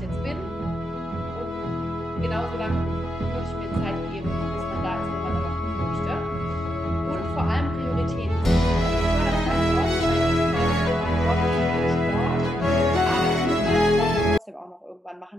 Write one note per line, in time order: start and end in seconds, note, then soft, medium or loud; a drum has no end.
0.00 1.12 B3 soft
0.07 0.52 E1 soft
0.07 0.52 E2 soft
0.07 0.57 E2 soft
0.07 2.15 E3 soft
0.07 4.20 G#3 soft
0.07 0.25 G#3 soft
0.07 4.20 B3 soft
0.07 0.25 E4 soft
0.07 4.20 G#4 soft
0.07 0.25 B4 soft
0.07 4.20 E5 soft
0.07 3.94 B5 soft
0.25 0.43 B3 soft
0.25 1.28 E4 soft
0.25 0.43 G#4 soft
0.42 0.61 G#3 soft
0.42 0.60 E4 soft
0.42 1.46 B4 soft
0.42 0.61 B4 soft
0.59 1.04 E1 soft
0.59 1.05 E2 soft
0.59 0.78 B3 soft
0.59 0.77 G#4 soft
0.59 0.78 G#4 soft
0.59 0.94 E5 soft
0.78 0.94 G#3 soft
0.78 0.94 E4 soft
0.78 0.94 B4 soft
0.78 1.80 G#5 soft
0.95 1.13 B3 soft
0.95 1.12 G#4 soft
0.95 1.13 G#4 soft
0.95 1.62 E5 soft
1.12 1.56 E1 soft
1.12 1.56 E2 soft
1.12 1.30 G#3 soft
1.12 3.19 B3 soft
1.12 1.30 E4 soft
1.12 1.30 B4 soft
1.29 1.48 B3 soft
1.29 2.33 E4 soft
1.29 1.47 G#4 soft
1.46 1.63 G#3 soft
1.46 1.63 E4 soft
1.46 1.63 B4 soft
1.46 2.50 B4 soft
1.63 2.08 E1 medium
1.63 2.09 E2 soft
1.63 1.82 B3 soft
1.63 1.82 G#4 soft
1.63 1.98 E5 soft
1.81 2.00 G#3 soft
1.81 2.00 E4 soft
1.81 1.99 B4 soft
1.81 2.85 G#5 soft
1.99 2.17 B3 soft
1.99 2.17 G#4 soft
1.99 2.18 G#4 soft
1.99 2.67 E5 soft
2.16 2.61 E1 medium
2.16 2.60 E2 medium
2.16 4.22 E3 soft
2.16 2.33 G#3 soft
2.16 2.34 E4 soft
2.16 2.33 B4 soft
2.34 2.52 B3 soft
2.34 3.36 E4 soft
2.34 2.52 G#4 soft
2.51 2.69 G#3 soft
2.51 2.70 E4 soft
2.51 2.69 B4 soft
2.51 3.54 B4 soft
2.69 3.12 E1 medium
2.69 3.12 E2 medium
2.69 2.87 B3 soft
2.69 2.86 G#4 soft
2.69 2.87 G#4 soft
2.69 3.02 E5 soft
2.86 3.02 G#3 soft
2.86 3.03 E4 soft
2.86 3.02 B4 soft
2.86 3.87 G#5 soft
3.03 3.21 B3 soft
3.03 3.21 G#4 soft
3.03 3.71 E5 soft
3.21 3.64 E1 medium
3.21 3.64 E2 medium
3.21 3.38 G#3 soft
3.21 4.25 B3 soft
3.21 3.39 E4 medium
3.21 3.38 B4 medium
3.38 3.56 B3 soft
3.38 4.40 E4 soft
3.38 3.55 G#4 soft
3.38 3.56 G#4 soft
3.55 3.71 G#3 soft
3.55 3.72 E4 soft
3.55 4.25 B4 soft
3.55 3.71 B4 soft
3.72 4.16 E1 medium
3.72 4.16 E2 medium
3.72 3.90 B3 soft
3.72 3.90 G#4 soft
3.72 4.05 E5 soft
3.88 4.07 G#3 soft
3.88 4.07 E4 soft
3.88 4.07 B4 soft
3.88 4.92 G#5 soft
4.06 4.24 B3 soft
4.06 4.24 G#4 soft
4.06 4.25 G#4 soft
4.06 4.75 E5 soft
4.23 4.68 E1 medium
4.23 4.68 E2 medium
4.23 4.31 E2 soft
4.23 5.27 E3 soft
4.23 8.09 G#3 soft
4.23 4.41 G#3 medium
4.23 8.09 C#4 soft
4.23 4.41 E4 soft
4.23 8.23 G#4 soft
4.23 4.40 C#5 soft
4.23 8.10 E5 medium
4.23 8.23 C#6 medium
4.32 4.38 E2 soft
4.39 4.45 E2 soft
4.39 4.59 C#4 soft
4.39 5.44 E4 soft
4.39 4.59 G#4 soft
4.54 4.60 E2 soft
4.54 5.61 C#5 soft
4.54 4.76 C#5 soft
4.59 4.68 E2 soft
4.59 4.76 G#3 soft
4.59 4.76 E4 soft
4.69 4.75 E2 soft
4.76 5.20 E1 medium
4.76 4.82 E2 soft
4.76 5.20 E2 medium
4.76 4.93 C#4 soft
4.76 4.94 C#4 soft
4.76 4.93 G#4 soft
4.76 5.10 E5 soft
4.83 4.90 E2 soft
4.91 4.98 E2 soft
4.91 5.09 G#3 soft
4.91 5.09 E4 soft
4.91 5.09 C#5 soft
4.91 5.97 G#5 medium
4.99 5.05 E2 soft
5.06 5.12 E2 soft
5.06 5.28 C#4 soft
5.10 5.20 E2 soft
5.10 5.28 C#4 soft
5.10 5.28 G#4 soft
5.10 5.79 E5 medium
5.21 5.28 E2 soft
5.27 5.71 E1 medium
5.27 5.72 E2 medium
5.27 5.35 E2 soft
5.27 6.31 E3 soft
5.27 5.45 G#3 soft
5.27 5.45 E4 soft
5.27 5.45 C#5 soft
5.36 5.42 E2 soft
5.43 5.50 E2 soft
5.43 5.62 C#4 soft
5.43 5.63 C#4 soft
5.43 6.49 E4 soft
5.43 5.63 G#4 soft
5.51 5.57 E2 soft
5.58 5.64 E2 soft
5.62 5.72 E2 soft
5.62 5.79 G#3 soft
5.62 5.79 E4 soft
5.62 5.79 C#5 soft
5.62 6.66 C#5 soft
5.73 5.80 E2 soft
5.80 6.24 E1 medium
5.80 6.24 E2 medium
5.80 5.88 E2 soft
5.80 5.97 C#4 soft
5.80 5.98 C#4 soft
5.80 5.97 G#4 soft
5.80 6.14 E5 soft
5.89 5.95 E2 soft
5.96 6.02 E2 soft
5.96 6.15 G#3 soft
5.96 6.15 E4 soft
5.96 6.15 C#5 soft
5.96 7.02 G#5 soft
6.03 6.10 E2 soft
6.11 6.17 E2 soft
6.11 6.32 C#4 soft
6.11 6.33 C#4 soft
6.11 6.32 G#4 soft
6.11 6.85 E5 soft
6.18 6.25 E2 soft
6.26 6.33 E2 soft
6.32 6.77 E1 soft
6.32 6.77 E2 soft
6.32 6.40 E2 soft
6.32 7.37 E3 soft
6.32 6.49 G#3 soft
6.32 6.49 E4 soft
6.32 6.49 C#5 soft
6.41 6.47 E2 soft
6.48 6.55 E2 soft
6.48 6.68 C#4 soft
6.48 7.56 E4 soft
6.48 6.68 G#4 soft
6.56 6.63 E2 soft
6.64 6.71 E2 soft
6.64 6.85 E4 soft
6.64 7.72 C#5 soft
6.68 6.79 E2 soft
6.68 6.86 G#3 soft
6.68 6.86 C#5 soft
6.80 6.86 E2 soft
6.85 7.30 E1 soft
6.85 7.30 E2 soft
6.85 6.93 E2 soft
6.85 7.03 C#4 soft
6.85 7.03 G#4 soft
6.85 7.20 E5 soft
6.95 7.01 E2 medium
7.02 7.09 E2 medium
7.02 7.19 G#3 soft
7.02 7.19 E4 soft
7.02 7.20 C#5 soft
7.02 8.08 G#5 soft
7.11 7.16 E2 medium
7.17 7.23 E2 medium
7.17 7.38 C#4 soft
7.17 7.39 G#4 soft
7.22 7.31 E2 soft
7.22 7.91 E5 soft
7.33 7.39 E2 medium
7.37 7.83 E1 soft
7.37 7.83 E2 soft
7.37 7.46 E2 medium
7.37 8.43 E3 soft
7.37 7.55 G#3 soft
7.37 7.56 E4 soft
7.37 7.56 C#5 soft
7.48 7.54 E2 medium
7.55 7.62 E2 medium
7.55 7.73 C#4 soft
7.55 7.74 C#4 soft
7.55 8.51 E4 soft
7.55 7.74 G#4 soft
7.63 7.69 E2 medium
7.70 7.76 E2 medium
7.70 7.90 G#3 soft
7.70 8.46 C#5 soft
7.74 7.84 E2 medium
7.74 7.90 E4 soft
7.74 7.91 C#5 soft
7.86 7.91 E2 medium
7.90 8.36 E1 soft
7.90 8.36 E2 soft
7.90 7.99 E2 medium
7.90 8.09 C#4 soft
7.90 8.09 G#4 soft
7.90 8.25 E5 soft
8.00 8.08 E2 medium
8.08 8.16 E2 medium
8.08 8.26 G#3 soft
8.08 8.28 E4 soft
8.08 8.27 C#5 soft
8.08 8.87 G#5 soft
8.17 8.23 E2 medium
8.24 8.30 E2 medium
8.24 8.35 A3 medium
8.24 8.47 A3 medium
8.24 8.45 C#4 soft
8.24 8.45 G#4 medium
8.24 8.47 A4 medium
8.24 8.44 A4 medium
8.24 8.35 A4 soft
8.24 8.78 E5 soft
8.28 8.39 E2 medium
8.28 8.45 C#4 soft
8.44 8.91 E1 medium
8.44 8.91 E2 loud
8.44 8.93 E2 loud
8.44 10.52 E3 medium
8.44 8.79 B3 loud
8.44 8.80 B3 medium
8.44 9.45 G#4 medium
8.44 8.61 B4 medium
8.44 8.79 B4 loud
8.44 8.80 B4 medium
8.44 8.61 E5 medium
8.44 9.46 E5 medium
8.44 concert bass drum medium
8.44 crash medium
8.53 9.31 E4 medium
8.61 9.22 G#4 medium
8.61 8.79 G#4 medium
8.61 8.79 G#5 medium
8.71 9.75 B4 medium
8.79 9.31 E4 loud
8.79 9.31 E4 medium
8.79 8.97 B4 medium
8.79 9.30 E5 medium
8.79 9.13 E5 medium
8.79 8.97 E5 medium
8.79 9.31 E5 medium
8.79 9.32 E5 loud
8.88 9.04 G#5 medium
8.97 9.43 E1 medium
8.97 9.43 E2 medium
8.97 9.15 G#4 medium
8.97 9.15 G#5 medium
8.97 10.00 B5 medium
9.05 9.92 G#5 medium
9.15 9.31 B4 medium
9.15 9.31 E5 medium
9.31 9.49 D#4 loud
9.31 9.48 D#4 loud
9.31 9.48 E4 medium
9.31 9.50 G#4 medium
9.31 9.49 D#5 medium
9.31 9.40 D#5 medium
9.31 9.49 D#5 loud
9.31 9.49 G#5 medium
9.41 9.57 B3 medium
9.48 9.95 E1 medium
9.48 9.95 E2 medium
9.48 9.83 E4 loud
9.48 10.34 E4 medium
9.48 10.01 G#4 medium
9.48 9.67 B4 medium
9.48 10.00 E5 medium
9.48 9.86 E5 loud
9.48 9.83 E5 medium
9.48 9.84 E5 loud
9.48 9.67 E5 medium
9.58 10.43 B3 medium
9.67 10.26 G#4 medium
9.67 9.85 G#4 medium
9.67 9.85 G#5 medium
9.76 10.77 B4 medium
9.83 10.01 F#4 loud
9.83 9.92 F#4 medium
9.83 10.01 B4 medium
9.83 10.18 E5 medium
9.83 10.01 E5 medium
9.83 10.01 F#5 loud
9.83 10.01 F#5 medium
9.83 9.92 F#5 medium
9.93 10.09 G#5 medium
10.00 10.47 E1 medium
10.00 10.47 E2 medium
10.00 10.52 E4 loud
10.00 10.53 E4 medium
10.00 10.19 G#4 medium
10.00 11.04 G#4 medium
10.00 10.53 E5 medium
10.00 11.03 E5 medium
10.00 10.55 E5 loud
10.00 10.53 E5 loud
10.00 10.19 G#5 medium
10.00 11.03 B5 medium
10.10 10.94 G#5 medium
10.19 10.36 B4 medium
10.19 10.86 E5 medium
10.19 10.36 E5 medium
10.27 10.69 G#4 medium
10.36 10.60 E4 medium
10.36 10.54 G#4 medium
10.36 10.54 G#5 medium
10.44 11.47 B3 medium
10.53 10.99 E1 medium
10.53 10.99 E2 medium
10.53 12.60 E3 medium
10.53 10.87 C#4 medium
10.53 10.87 C#4 loud
10.53 10.70 B4 medium
10.53 10.87 C#5 loud
10.53 10.89 C#5 loud
10.53 10.88 C#5 medium
10.53 10.70 E5 medium
10.61 11.38 E4 medium
10.72 10.89 G#4 medium
10.72 10.88 G#5 medium
10.78 11.81 B4 medium
10.87 11.04 B3 medium
10.87 10.96 B3 medium
10.87 11.03 B4 medium
10.87 11.05 B4 medium
10.87 11.06 B4 medium
10.87 11.04 B4 medium
10.87 11.20 E5 medium
10.87 11.06 E5 medium
10.95 11.11 G#5 medium
11.04 11.51 E1 medium
11.04 11.51 E2 loud
11.04 12.24 B3 loud
11.04 12.58 G#4 medium
11.04 11.23 G#4 medium
11.04 12.24 B4 medium
11.04 12.24 B4 loud
11.04 12.32 E5 loud
11.04 11.23 G#5 medium
11.04 12.09 B5 medium
11.13 11.99 G#5 medium
11.21 11.39 B4 medium
11.21 11.91 E5 medium
11.21 11.39 E5 medium
11.30 11.72 G#4 medium
11.39 11.55 E4 medium
11.39 11.58 G#4 medium
11.39 11.58 G#5 medium
11.48 11.64 B3 medium
11.57 12.03 E1 medium
11.57 12.03 E2 medium
11.57 12.42 E4 medium
11.57 11.75 B4 medium
11.57 11.75 E5 medium
11.65 12.52 B3 medium
11.74 12.34 G#4 medium
11.74 11.92 G#4 medium
11.74 11.92 G#5 medium
11.83 12.62 B4 medium
11.92 12.08 B4 medium
11.92 12.25 E5 medium
11.92 12.08 E5 medium
12.01 12.17 G#5 medium
12.09 12.55 E1 loud
12.09 12.55 E2 medium
12.09 12.27 G#4 medium
12.09 12.27 G#5 medium
12.09 12.63 B5 medium
12.18 13.04 G#5 medium
12.26 12.44 B4 medium
12.26 12.95 E5 medium
12.26 12.44 E5 medium
12.35 12.77 G#4 medium
12.43 12.59 B3 medium
12.43 12.60 B3 medium
12.43 12.69 E4 medium
12.43 12.61 G#4 medium
12.43 12.51 B4 medium
12.43 12.52 B4 medium
12.43 12.51 B4 medium
12.43 12.61 G#5 medium
12.53 12.63 B3 medium
12.60 13.07 E1 medium
12.60 13.07 E2 loud
12.60 13.64 E3 medium
12.60 12.95 C#4 loud
12.60 12.78 E4 medium
12.60 13.64 G#4 medium
12.60 12.95 C#5 medium
12.60 12.95 C#5 loud
12.60 12.97 C#5 loud
12.60 13.63 E5 medium
12.60 12.78 E5 medium
12.70 12.87 E4 medium
12.78 13.39 G#4 medium
12.78 12.96 G#4 medium
12.78 12.96 C#5 medium
12.88 13.47 E4 medium
12.95 13.13 E4 medium
12.95 13.47 F#4 loud
12.95 13.48 F#4 loud
12.95 13.13 E5 medium
12.95 13.48 F#5 medium
12.95 13.48 F#5 loud
12.95 13.47 F#5 loud
13.05 13.22 G#5 medium
13.13 13.59 E1 loud
13.13 13.59 E2 loud
13.13 13.31 G#4 medium
13.13 13.31 C#5 medium
13.13 13.29 E5 medium
13.23 14.08 G#5 medium
13.31 13.47 E4 medium
13.31 13.99 E5 medium
13.31 13.47 E5 medium
13.40 13.81 G#4 medium
13.47 13.65 E4 loud
13.47 13.64 E4 medium
13.47 13.72 E4 medium
13.47 13.66 G#4 medium
13.47 13.66 C#5 medium
13.47 13.56 E5 medium
13.47 13.65 E5 medium
13.57 14.38 G#3 medium
13.64 14.11 E1 loud
13.64 14.12 E2 medium
13.64 14.38 E3 medium
13.64 13.83 E4 medium
13.64 13.99 G#4 loud
13.64 14.01 G#4 loud
13.64 14.16 G#4 medium
13.64 13.83 E5 medium
13.64 14.16 E5 medium
13.64 14.01 G#5 loud
13.64 13.99 G#5 loud
13.64 14.00 G#5 loud
13.74 13.90 E4 medium
13.83 14.00 G#4 medium
13.83 14.00 C#5 medium
13.91 14.38 E4 medium
13.98 14.16 E4 medium
13.98 14.07 A4 loud
13.98 14.19 A4 loud
13.98 14.16 E5 medium
13.98 14.15 E5 medium
13.98 14.18 A5 loud
13.98 14.17 A5 loud
13.98 14.18 A5 loud
14.09 14.24 G#5 medium
14.16 14.38 E1 loud
14.16 14.38 E2 medium
14.16 14.38 G#4 medium
14.16 14.38 G#4 loud
14.16 14.35 G#4 medium
14.16 14.38 G#4 loud
14.16 14.35 C#5 medium
14.16 14.33 E5 medium
14.16 14.38 E5 loud
14.16 14.38 G#5 loud